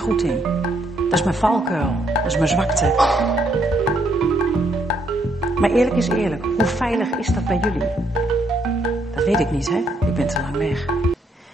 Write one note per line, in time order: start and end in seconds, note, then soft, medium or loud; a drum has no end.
0.00 1.11 F1 loud
0.11 0.45 F4 medium
0.29 0.79 C5 medium
0.45 0.80 F3 medium
0.64 0.97 F4 medium
0.64 calabash click soft
0.98 1.33 F4 medium
0.98 calabash thump soft
1.13 1.46 G#1 medium
1.13 1.66 C5 medium
1.13 calabash click medium
1.47 1.82 C4 medium
1.67 calabash click soft
1.80 2.47 A#1 medium
1.80 2.16 A#3 medium
1.80 calabash thump medium
2.08 2.24 D5 medium
2.16 2.34 D#5 medium
2.16 calabash click medium
2.25 2.41 C5 medium
2.34 2.49 D5 medium
2.42 2.58 D#5 medium
2.50 3.49 A#1 loud
2.50 2.68 F5 medium
2.60 2.76 D5 medium
2.69 2.84 D#5 medium
2.69 calabash click soft
2.77 2.93 F5 medium
2.84 3.19 A#4 medium
2.84 3.02 G5 medium
2.84 calabash thump medium
2.94 3.10 C5 medium
3.04 3.17 D5 medium
3.11 3.27 D#5 medium
3.19 3.53 A#3 medium
3.19 3.36 D5 medium
3.19 calabash click soft
3.28 3.44 D#5 medium
3.37 3.52 D5 medium
3.37 calabash click soft
3.46 3.62 C5 medium
3.53 3.84 G#1 medium
3.53 3.71 A#4 medium
3.62 3.78 D5 medium
3.72 3.86 A#4 medium
3.72 calabash thump soft
3.79 3.95 G4 medium
3.86 4.18 G1 medium
3.86 4.04 F4 medium
3.86 calabash click medium
3.96 4.12 G#4 medium
4.06 4.20 G4 medium
4.13 4.20 F4 medium
4.21 4.52 F1 medium
4.21 4.39 D#4 medium
4.21 4.38 F4 medium
4.30 4.46 G4 medium
4.39 4.54 F4 medium
4.39 calabash click medium
4.47 4.63 D#4 medium
4.54 5.20 F1 medium
4.54 4.89 F3 medium
4.54 calabash thump medium
4.73 5.23 D5 medium
4.90 calabash click medium
5.08 5.42 G#4 medium
5.24 6.57 F1 medium
5.42 5.56 F4 medium
5.42 calabash click soft
5.57 5.92 F4 medium
5.57 calabash thump medium
5.75 6.25 C5 medium
5.91 6.26 F3 medium
6.10 6.43 F4 medium
6.10 calabash click medium
6.44 6.78 F4 medium
6.44 calabash thump medium
6.60 6.92 F1 medium
6.60 7.13 C5 medium
6.60 calabash click medium
6.93 7.28 C4 medium
7.13 calabash click soft
7.28 7.93 A#1 loud
7.28 7.62 A#3 medium
7.28 calabash thump medium
7.46 7.96 G5 medium
7.64 calabash click medium
7.81 8.15 D5 medium
7.98 9.30 A#1 loud
8.15 8.29 A#4 medium
8.15 calabash click soft
8.30 8.64 A#4 medium
8.49 8.99 F5 medium
8.65 8.99 A#3 medium
8.84 9.17 A#4 medium
8.84 calabash click soft
9.18 9.52 A#4 medium
9.18 calabash thump soft
9.34 9.65 A#1 medium
9.34 9.87 F5 medium
9.34 calabash click medium
9.67 10.01 F4 medium
9.87 calabash click soft
10.02 10.66 F1 medium
10.02 10.36 F3 medium
10.02 calabash thump medium
10.21 10.70 D5 medium
10.36 calabash click medium
10.54 10.89 G#4 medium
10.71 11.14 F1 loud
10.89 11.03 F4 medium
10.89 calabash click soft
11.04 11.14 F4 medium
11.04 calabash thump medium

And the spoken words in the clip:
goed in. Dat is mijn valkuil, dat is mijn zwakte. Maar eerlijk is eerlijk, hoe veilig is dat bij jullie? Dat weet ik niet, hè? Ik ben te lang weg.